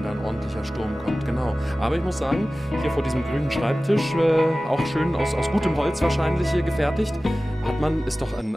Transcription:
0.00 1.04 C#2 medium
0.00 2.28 G#3 medium
0.00 2.28 B3 medium
0.00 2.28 D#4 medium
0.00 2.28 E4 medium
0.00 7.07 B4 medium
0.00 7.07 C#5 medium
1.08 2.27 C#2 loud
1.08 1.33 E3 soft
1.08 1.33 B3 soft
1.08 1.33 D#4 medium
2.31 3.56 C#2 medium
2.31 2.56 C#3 medium
2.31 2.56 E3 medium
2.31 7.22 E3 medium
2.31 7.22 G#3 medium
2.31 2.57 B3 medium
2.31 7.22 B3 medium
2.31 2.57 D#4 medium
2.31 7.22 D#5 medium
2.72 2.98 E3 soft
2.72 2.98 B3 soft
2.72 2.97 D#4 soft
2.72 3.14 E4 medium
2.72 3.13 C#5 medium
3.16 3.53 E4 medium
3.16 3.55 C#5 medium
3.55 4.74 C#3 medium
3.55 3.81 E3 soft
3.55 3.81 B3 soft
3.55 3.80 D#4 soft
3.55 3.94 E4 medium
3.55 3.96 C#5 medium
3.96 4.21 C#3 medium
3.96 4.21 E3 medium
3.96 4.22 B3 medium
3.96 4.22 D#4 medium
3.96 4.35 G#4 medium
3.96 4.37 B4 medium
4.38 4.76 G#4 medium
4.38 4.77 B4 medium
4.78 5.98 C#2 medium
4.78 5.03 C#3 medium
4.78 5.03 E3 medium
4.78 5.04 B3 medium
4.78 5.04 D#4 medium
4.78 5.17 G#4 medium
4.78 5.18 B4 medium
5.19 5.57 E4 medium
5.19 5.59 G#4 medium
5.61 5.99 E4 medium
5.61 6.01 G#4 medium
6.01 7.21 C#2 loud
6.01 6.27 E3 soft
6.01 6.27 B3 soft
6.01 6.26 D#4 medium
6.01 6.40 E4 medium
6.01 6.42 G#4 medium
6.44 7.23 E4 medium
7.24 8.41 G#1 medium
7.24 8.41 D#3 medium
7.24 7.50 G#3 medium
7.24 8.41 B3 medium
7.24 7.50 B3 medium
7.24 8.41 F#4 medium
7.24 7.50 F#4 medium
7.24 7.50 A#4 medium
7.24 8.41 B4 medium
7.24 8.41 A#5 medium
7.66 7.92 B3 soft
7.66 7.91 F#4 medium
7.66 7.91 A#4 medium

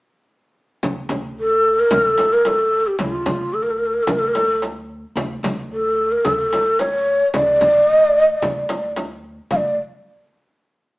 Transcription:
0.83 1.07 D2 medium
0.83 frame drum medium
0.83 darbuka dum medium
1.09 1.81 D2 medium
1.09 frame drum medium
1.09 darbuka dum medium
1.37 1.81 A4 medium
1.37 darbuka ka soft
1.52 darbuka ka soft
1.80 1.94 A#4 medium
1.91 2.86 D2 medium
1.91 2.34 A4 medium
1.91 frame drum medium
1.91 darbuka dum medium
2.18 darbuka tek medium
2.18 frame drum medium
2.33 2.48 A#4 medium
2.45 2.89 A4 medium
2.45 darbuka tek medium
2.45 frame drum medium
2.73 darbuka ka soft
2.87 3.00 G4 medium
2.99 3.23 C#2 medium
2.99 3.12 E4 medium
2.99 frame drum medium
2.99 darbuka dum medium
3.12 3.55 F4 medium
3.26 3.98 D2 medium
3.26 frame drum medium
3.26 darbuka dum medium
3.54 3.64 A4 medium
3.54 darbuka ka soft
3.63 3.72 A#4 medium
3.68 3.80 A4 medium
3.68 darbuka ka soft
3.78 3.87 A#4 medium
3.86 3.95 A4 medium
3.94 4.04 A#4 medium
4.03 4.12 A4 medium
4.07 5.03 D2 medium
4.07 4.21 A#4 medium
4.07 frame drum medium
4.07 darbuka dum medium
4.19 4.29 A4 medium
4.28 4.35 A#4 medium
4.34 4.62 A4 medium
4.34 darbuka tek medium
4.34 frame drum medium
4.62 darbuka tek medium
4.62 frame drum medium
4.89 darbuka ka soft
5.16 5.40 D2 medium
5.16 frame drum medium
5.16 darbuka dum medium
5.43 6.15 D2 medium
5.43 darbuka dum medium
5.43 frame drum medium
5.72 6.13 A4 medium
5.72 darbuka ka soft
5.85 darbuka ka soft
6.12 6.26 A#4 medium
6.24 7.20 D2 medium
6.24 6.81 A4 medium
6.24 frame drum medium
6.24 darbuka dum medium
6.53 darbuka tek medium
6.53 frame drum medium
6.79 7.33 C#5 medium
6.79 darbuka tek medium
6.79 frame drum medium
7.08 darbuka ka soft
7.34 7.58 C#2 medium
7.34 7.91 D5 medium
7.34 frame drum medium
7.34 darbuka dum medium
7.48 darbuka ka soft
7.61 8.33 D2 medium
7.61 frame drum medium
7.61 darbuka dum medium
7.90 8.06 D#5 medium
7.90 darbuka ka soft
8.04 8.22 D5 medium
8.04 darbuka ka soft
8.16 darbuka ka soft
8.22 8.38 D#5 medium
8.38 8.93 D5 medium
8.42 9.38 D2 medium
8.42 frame drum medium
8.42 darbuka dum medium
8.69 darbuka tek medium
8.69 frame drum medium
8.96 darbuka tek medium
8.96 frame drum medium
9.24 darbuka ka soft
9.51 9.77 D2 medium
9.51 9.57 F5 medium
9.51 frame drum medium
9.51 darbuka dum medium
9.56 9.77 D5 medium

